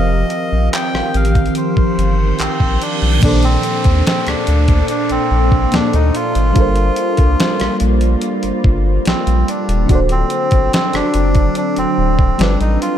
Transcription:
Already playing: F1 D#3 F3 C4 G4 A#4 D#5 F5
0.30 closed hi-hat
0.52 A#1
0.73 G5, clap, closed hi-hat
0.94 A1, cross-stick
1.14 A1 F5, closed hi-hat
1.25 closed hi-hat
1.35 kick, closed hi-hat
1.46 closed hi-hat
1.55 C5, closed hi-hat, reverse cymbal
1.77 G1, kick
1.98 G1, closed hi-hat
2.39 A#1 C4, clap, closed hi-hat
2.60 A#1, kick
2.81 D4, closed hi-hat
3.02 B1
3.19 A#1 A#2 A#3 D4 A4, kick, closed hi-hat, crash, downlifter
3.23 D4 A4
3.28 C5
3.43 C4, closed hi-hat
3.63 closed hi-hat
3.84 D#2, kick, closed hi-hat
4.07 C4, snare, closed hi-hat
4.27 D2 D4, cross-stick, closed hi-hat
4.47 D2, closed hi-hat
4.68 kick, closed hi-hat
4.88 D4, closed hi-hat
5.09 A#1 C4, closed hi-hat
5.31 A#1
5.52 kick
5.71 D2 A#2 A#3 D4 A4, snare, closed hi-hat
5.76 C5
5.82 D5
5.93 D2 D#4, closed hi-hat
6.15 F4, closed hi-hat
6.35 G#1, closed hi-hat
6.53 G1 G3 A#3 D4 F4, kick, closed hi-hat
6.58 A4 A#4 C5
6.76 closed hi-hat
6.96 closed hi-hat
7.17 C2, kick, closed hi-hat
7.40 snare, closed hi-hat
7.60 A#1, cross-stick, closed hi-hat
7.80 A#1, closed hi-hat
8.01 closed hi-hat
8.21 closed hi-hat
8.43 G1, closed hi-hat
8.64 G1, kick
9.05 A#1 C4, snare, closed hi-hat
9.27 A#1, closed hi-hat
9.48 D4, closed hi-hat
9.69 D#1, closed hi-hat
9.86 D1 D3 F#3 C4 D4, kick, closed hi-hat
9.90 D4 F#4 A4
9.95 C5
10.09 C4, closed hi-hat
10.30 closed hi-hat
10.51 G1, kick, closed hi-hat
10.73 C4, snare, closed hi-hat
10.93 F#1 D4, cross-stick, closed hi-hat
11.14 F#1, closed hi-hat
11.35 kick, closed hi-hat
11.55 D4, closed hi-hat
11.76 D1 C4, closed hi-hat
11.98 D1
12.19 kick
12.38 G1 G3 D4 F4 A4, snare, closed hi-hat
12.43 B4
12.61 A1 D#4, closed hi-hat
12.82 F4, closed hi-hat

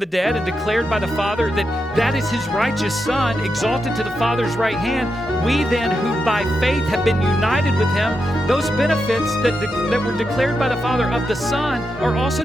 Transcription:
0.21 D#2 A#3 D#4 F#4 F#5
0.26 D#2 F#4
0.52 D#4 G#4 G#5
0.80 D#2 D#4 A#4 A#5
1.08 D#4 B4 B5
1.36 D#2 D#4 A#4 A#5
1.51 G#4 G#5
1.64 D#4 F#4 F#5
1.90 G#1 B3 D#4 G#4 G#5
1.94 G#2 D#4 G#4
2.06 A#4 A#5
2.19 D#4 B4 B5
2.48 G#1 G#2 D#4 G#4 G#5
2.63 A#4 A#5
2.75 D#4 B4 B5
3.04 G#1 G#2 D#4 C#5 C#6
3.31 D#4 B4 B5
3.56 A#3 D4 F4 F5
3.61 A#1 A#2 D4 F4
3.88 D4 F#4 F#5
4.14 A#1 A#2 D4 G#4 G#5
4.43 D4 A#4 A#5
4.71 A#1 A#2 D4 G#4 G#5
4.86 F#4 F#5
4.99 D4 F4 F5
5.25 D#2 A#3 D#4 F#4 F#5
5.29 F#4
5.41 G#4 G#5
5.55 F#4 A#4 A#5
5.82 D#2 F#4 F#5
5.96 G#4 G#5
6.11 F#4 A#4 A#5
6.38 D#2 F#4 B4 B5
6.65 F#4 A#4 A#5
6.90 F#1 A#3 C#4 F#4 F#5
6.95 F#2 F#4 F#5
7.21 F#4 G#4 G#5
7.48 F#1 F#2 F#4 A#4 A#5
7.76 F#4 B4 B5
8.01 A#3 D#4 F#4 A#5
8.05 F#1 F#2 D#4 A#4
8.19 G#4 G#5
8.32 D#4 A#4 A#5
8.48 D#5 D#6
8.58 G#1 G#3 D#4 B4 B5
8.62 G#2 D#4 B4 B5
8.89 D#4 C#5 C#6
9.17 G#1 G#2 D#4 D#5 D#6
9.44 D#4 F5 F6
9.69 G#1 G#3 F4 B4 D#5 D#6
9.73 G#2 F4 D#6
9.87 C#5 C#6
10.01 F4 B4 B5
10.14 A#4 A#5
10.25 A#1 G#3 D4 F4 A#4 F5
10.30 A#2
10.55 D4 F#4 F#5
10.82 B1 B2 D#4 F#4 G#4 G#5
11.12 D#4 A#4 A#5
11.25 B4 B5
11.29 B5
11.37 A#1 A#3 D4 G#4 G#5
11.42 A#2 G#5
11.53 F#4 F#5
11.68 D4 F4 F5
11.95 D#2 A#3 D#4 F#4 D#5
11.99 D#3
12.29 F#4

